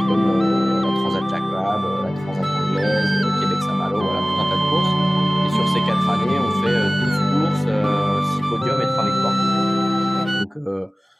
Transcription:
Already playing: harp C3 G3 D4, string section E3 C4 G4
0.00 harp E4, tin whistle D6
0.08 tin whistle C6
0.14 tin whistle D6
0.40 tin whistle E6
0.82 harp G4, tin whistle C6
1.22 tin whistle D6
1.63 harp G2, string section G3 B3 A4, tin whistle D6
2.06 harp D3
2.42 harp G3, tin whistle E6
2.78 tin whistle A6
2.83 tin whistle G6
3.23 harp B3, tin whistle E6
3.62 tin whistle D6
3.94 tin whistle D6
3.99 harp F#2, string section F#3 D4 A4, tin whistle C6
4.37 harp D3
4.77 harp F#3
5.52 harp A3, tin whistle C6
5.89 tin whistle D6
6.27 harp G2, string section G3 B3, tin whistle D6
6.66 harp D3, tin whistle F#6
7.05 harp B3, tin whistle E6
7.83 harp D4, tin whistle D6
8.42 tin whistle D6
8.60 harp C3, string section E3 C4 G4, tin whistle E6
9.00 harp G3
9.42 harp E4
10.26 harp G4, tin whistle F#6

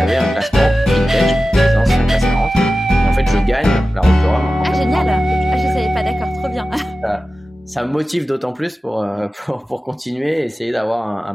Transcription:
Already playing: upright bass E2
0.07 pan flute E5
0.20 steel-string acoustic guitar E3 B3 D4 G4
0.41 pan flute D5
0.53 upright bass A1, steel-string acoustic guitar C#3 E3 A3 C#4 G4, pan flute C#5
0.86 upright bass E1, steel-string acoustic guitar E3 B3 D4 G4, pan flute B4
1.08 pan flute E5
1.19 steel-string acoustic guitar E3 B3 D4 G4
1.53 upright bass A1, steel-string acoustic guitar C#3 E3 A3 C#4 G4, pan flute C#5
1.86 upright bass E1, steel-string acoustic guitar E3 B3 D4 G4, pan flute F#5
2.09 pan flute E5
2.21 steel-string acoustic guitar E3 B3 D4 G4, pan flute G5
2.55 upright bass A1, steel-string acoustic guitar C#3 E3 A3 C#4 G4
2.89 upright bass E1, steel-string acoustic guitar E3 B3 D4 G4
3.26 steel-string acoustic guitar E3 B3 D4 G4
3.63 upright bass A1, steel-string acoustic guitar C#3 E3 A3 C#4 G4
4.02 upright bass D2, steel-string acoustic guitar D3 F#3 A3 C#4 F#4, pan flute F#5

